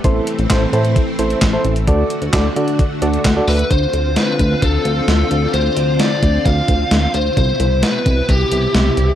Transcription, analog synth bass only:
X:1
M:4/4
L:1/16
Q:1/4=131
K:Dmix
V:1 name="Analog synth bass" clef=bass
A,,,2 z A,,, A,,,2 A,,3 z A,,,2 A,,,2 A,,,2 | D,,2 z D,, D,,2 D,3 z D,,2 D,,2 D,,2 | D,,2 D,,3 z D,,2 D,,2 D,,2 D,,2 D,,2 | D,,2 D,,3 z D,,2 D,,2 D,,2 D,,2 D,,2 |
C,,2 C,,3 z C,,2 C,,2 C,,2 C,,2 C,,2 |]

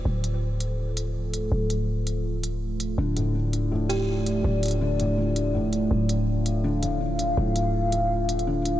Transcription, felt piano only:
X:1
M:4/4
L:1/8
Q:"Swing 16ths" 1/4=164
K:Dm
V:1 name="Felt piano" clef=bass
z8 | z8 | D, A,, D,2 A,, z3 | z2 D, A,, D,2 A,, z |
z4 D, A,, D,2 | A,, z4 z D, z |]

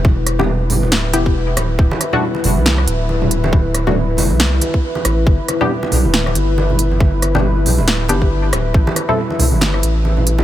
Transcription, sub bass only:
X:1
M:4/4
L:1/16
Q:"Swing 16ths" 1/4=138
K:Dmix
V:1 name="Sub bass" clef=bass
E,,,6 G,,, D,,,3 E,,,4 D,,,2 | D,,, z4 z F,,, C,,3 D,,,6- | D,,,6 F,,, C,,3 z4 A,,,2 | G,,, z4 z B,,, D,,,3 G,,,6- |
G,,,6 B,,, D,,,3 G,,,4 D,,,2 | A,,, z4 z C,, G,,,3 A,,,6 |]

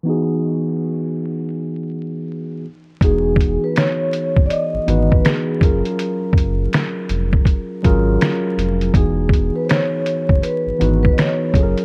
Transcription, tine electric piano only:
X:1
M:4/4
L:1/8
Q:"Swing 16ths" 1/4=81
K:E
V:1 name="Tine electric piano"
[E,B,DFG]6- [E,B,DFG] z | [E,B,DFG]3 z2 [E,B,DFB]2 [F,C^EG^A]- | [F,C^EG^A]2 z3 [F,CEGA]2 z | [E,B,DFG]3 z2 [E,B,DFB]2 [F,C^EGA^A] |]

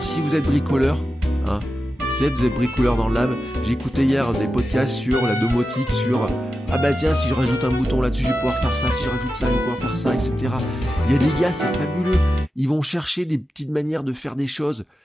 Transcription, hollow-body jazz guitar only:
X:1
M:4/4
L:1/8
Q:"Swing" 1/4=154
K:G
V:1 name="Hollow-body jazz guitar"
[G,,=F,B,^D] z [G,,F,B,D] z [G,,F,B,D] z [G,,F,B,D] z | [C,G,A,E] z [C,G,A,E] z [C,G,A,E] z [C,G,A,E] z | [B,DA^c] z [B,DAc] z [E,D^G^B] z [E,DGB] z | [A,CGB] z [A,CGB] z [A,CGB] z [A,CGB] z |
[_A,C_G_B] z [A,CGB] z [A,CGB] z [A,CGB] z | [G,DFB] z [G,DFB] z [G,DFB] z [G,DFB] z | [F,CEA] z [F,CEA] z [B,,A,^DG] z [B,,A,DG] z | [K:Em] [E,G,DF] z [E,G,DF] z [E,G,DF] z [E,G,DF] z |]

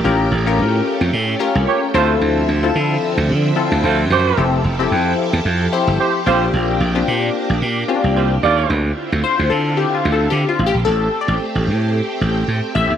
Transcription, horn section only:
X:1
M:4/4
L:1/16
Q:"Swing 16ths" 1/4=111
K:Dm
V:1 name="Horn section"
z12 [B,G^c] z [A,F=c]2 | z12 [A,Fc] z [A,Gc]2- | [A,Gc] z8 z3 [A,Gc] z [G,Fc]2 | z12 [G,Fc] z [A,Fd]2- |
[A,Fd] z12 z3 | z16 |]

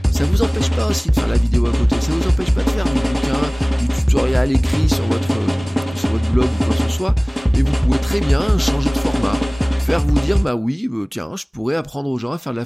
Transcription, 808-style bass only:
X:1
M:4/4
L:1/16
Q:"Swing 16ths" 1/4=160
K:Bb
V:1 name="808-style bass" clef=bass
E,,6 E,,4 z2 B,,,4 | C,,8- C,, z B,,,6- | B,,,6 C,,4 C,,4- C,, z | E,,2 _G,,12- G,,2 |
E,,6 E,,4 z4 z _D,, | C,,8- C,, z B,,,6- | B,,,6 C,,4 C,,4- C,, z |]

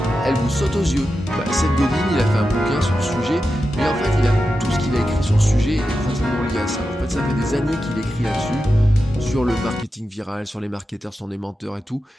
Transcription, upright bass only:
X:1
M:4/4
L:1/8
Q:"Swing" 1/4=196
K:Ebm
V:1 name="Upright bass" clef=bass
B,,, z D,,2 _F,,2 G,,2 | =B,,, z ^D,,2 ^F,,2 ^G,,2 | B,,2 G,,2 F,,2 =D,,2 | E,,2 A,,,2 B,,,2 G,,,2 |
F,,,2 A,,,2 B,,,2 ^C,,2 | E,,2 G,,2 F,,2 D,,2 | B,,,2 C,,2 B,,,2 =G,,,2 | A,,,2 D,,2 C,,2 E,, z |]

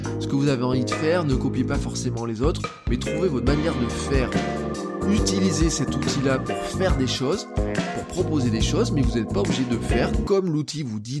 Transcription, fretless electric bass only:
X:1
M:4/4
L:1/16
Q:"Swing 16ths" 1/4=70
K:Eb
V:1 name="Fretless electric bass" clef=bass
A,,, z2 A,,3 A,,,2 B,,,2 z A,,, z C,, D,,2 | E,,4 D,,2 z F,, G,,2 z E,, B,,,2 z G,,, | A,,, z2 A,, z2 A,,,2 B,,,2 z A,,, z _C,, D,,2 |]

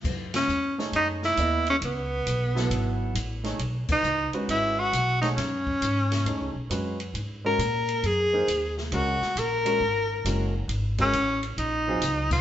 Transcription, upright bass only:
X:1
M:4/4
L:1/8
Q:"Swing" 1/4=135
K:G#phr
V:1 name="Upright bass" clef=bass
F,,2 E,,2 F,,2 D,,2 | C,,2 B,,,2 G,,,2 A,,,2 | B,,, z C,, z G,,,2 B,,,2 | F,,2 G,,2 (3E,, C,, B,,, F,,2 |
G,,2 ^A,,2 F,,2 D,,2 | C,, z ^A,,,2 G,,,2 F,,,2 | G,,,2 A,,,2 ^A,,,2 C,,2 |]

